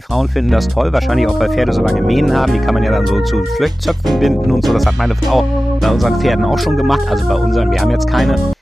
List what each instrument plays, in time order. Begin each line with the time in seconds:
0.10 tonewheel organ C2, kick, open hi-hat
0.49 hollow-body jazz guitar F#3 A#3 D#4, kick
0.69 closed hi-hat
1.02 tonewheel organ C4
1.09 tonewheel organ D#4, open hi-hat
1.28 tonewheel organ F#1, kick, open hi-hat
1.68 tonewheel organ D#3 F#3 A#3 C4
1.88 tonewheel organ F#4, closed hi-hat
2.27 open hi-hat
2.47 tonewheel organ A#1 G#4, hollow-body jazz guitar G#3 C#4 F4, kick, open hi-hat
2.88 tonewheel organ A#4
3.06 closed hi-hat
3.45 tonewheel organ A#1, open hi-hat
3.65 tonewheel organ F1, snare
3.85 snare
4.04 tonewheel organ C#3 F3 G#3 C4, hollow-body jazz guitar G#3 C#4 F4, snare
4.24 high tom
4.44 floor tom
4.63 tonewheel organ C#3 F3 G#3 C#4, hollow-body jazz guitar G#3 C#4 F4, snare
4.83 tonewheel organ A#1, kick, crash
5.22 tonewheel organ C#4, snare, ride
5.81 hollow-body jazz guitar F3 G#3 C#4, tonewheel organ D#4, snare, open hi-hat
6.01 tonewheel organ F1 F4, kick, open hi-hat
6.60 tonewheel organ G#4, closed hi-hat
6.99 open hi-hat
7.18 tonewheel organ A#1 F4, kick, open hi-hat
7.78 tonewheel organ D#4, closed hi-hat
8.16 hollow-body jazz guitar F3 G#3 C#4, tonewheel organ C#4, snare
8.36 tonewheel organ F1, kick, open hi-hat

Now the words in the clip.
Frauen finden das toll, wahrscheinlich auch, weil Pferde so lange Mähnen haben. Die kann man ja dann so zu Flöchtzöpfen binden und so. Das hat meine Frau bei unseren Pferden auch schon gemacht. Also bei unseren, wir haben jetzt keine.